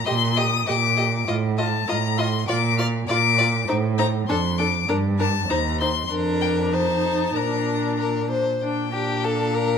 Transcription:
0.06 A#2 G4 D#5 C6
0.36 G4 D#5 D#6
0.66 A#2 G4 D#5 D6
0.97 G4 D#5
1.28 A2 F4 D#5
1.58 F4 D#5 A5
1.88 A2 F4 D#5 A#5
2.18 F4 D#5 C6
2.48 A#2 F4 D5 D6
2.78 F4 D5 F6
3.08 A#2 F4 D5 D6
3.38 F4 D5
3.68 A2 D#4 C5
3.98 D#4 C5 A#5
4.28 F2 D4 A4 C6
4.58 D4 A4 D6
4.89 G2 D4 A#4
5.19 D4 A#4 A5
5.50 D#2 D#4 C5 A#5
5.80 D#4 C5 C6
6.10 F2 D4 A#4
6.41 G5
6.73 D#4 C5 A5
7.35 A#2 D4 A#4 A#5
7.99 A#4
8.30 C5
8.62 A#2 D4 G5
8.93 D4 G4
9.24 A4 F5
9.54 A#4

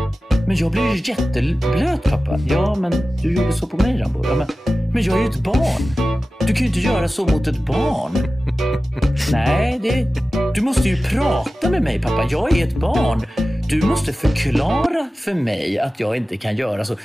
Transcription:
Already playing: G1
0.13 closed hi-hat
0.31 A1 A2, kick, cross-stick, closed hi-hat, cowbell
0.56 closed hi-hat
0.75 E4 A4 C#5, open hi-hat
1.18 B1 B2, closed hi-hat, cowbell
1.62 F#4 B4 D5, closed hi-hat
1.87 closed hi-hat
2.05 C#2 C#3, kick, cross-stick, closed hi-hat, cowbell
2.31 D2 D3
2.49 C#2 C#3 F#4 B4 D5, cross-stick, closed hi-hat
2.74 muted clean electric guitar stroke, closed hi-hat
2.92 B1 B2, closed hi-hat, cowbell
3.18 closed hi-hat
3.36 A1 A2 F#4 B4 D5, closed hi-hat
3.62 closed hi-hat
3.79 B1 B2, kick, cross-stick, closed hi-hat, cowbell
4.05 closed hi-hat
4.23 F#4 B4 D5, open hi-hat
4.49 cross-stick
4.67 A1 A2, closed hi-hat, cowbell
5.10 E4 A4 C#5, closed hi-hat
5.35 closed hi-hat
5.54 B1 B2, kick, cross-stick, closed hi-hat, cowbell
5.79 C#2 C#3
5.97 B1 B2 E4 A4 C#5, closed hi-hat
6.22 muted clean electric guitar stroke, closed hi-hat
6.40 A1 A2, closed hi-hat, cowbell
6.66 closed hi-hat
6.84 G1 G2 E4 A4 C#5, closed hi-hat
7.10 closed hi-hat
7.28 A1 A2, kick, cross-stick, closed hi-hat, cowbell
7.53 closed hi-hat
7.72 E4 A4 C#5, open hi-hat
8.15 B1 B2, closed hi-hat, cowbell
8.59 F#4 B4 D5, closed hi-hat
8.84 closed hi-hat
9.02 C#2 C#3, kick, cross-stick, closed hi-hat, cowbell
9.28 D2 D3
9.46 C#2 C#3 F#4 B4 D5, closed hi-hat
9.71 muted clean electric guitar stroke, closed hi-hat
9.89 B1 B2, closed hi-hat, cowbell
10.15 closed hi-hat
10.33 A1 A2 F#4 B4 D5, closed hi-hat
10.59 closed hi-hat
10.76 B1 B2, kick, cross-stick, closed hi-hat, cowbell
11.02 closed hi-hat
11.20 F#4 B4 D5, open hi-hat
11.46 cross-stick
11.64 A1 A2, closed hi-hat, cowbell
12.07 E4 A4 C#5, closed hi-hat
12.32 closed hi-hat
12.50 B1 B2, kick, cross-stick, closed hi-hat, cowbell
12.76 C#2 C#3
12.94 B1 B2 E4 A4 C#5, cross-stick, closed hi-hat
13.19 muted clean electric guitar stroke, closed hi-hat
13.37 A1 A2, closed hi-hat, cowbell
13.63 closed hi-hat
13.81 G1 G2 E4 A4 C#5, closed hi-hat
14.07 closed hi-hat
14.25 A1 A2, kick, snare, cowbell
14.55 snare
14.69 E4 A4 C#5

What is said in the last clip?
Men jag blev ju jätteblöt pappa. Ja, men du gjorde så på mig Rambo. Ja, men, men jag är ju ett barn. Du kan ju inte göra så mot ett barn. Nej, det, du måste ju prata med mig pappa. Jag är ett barn. Du måste förklara för mig att jag inte kan göra så.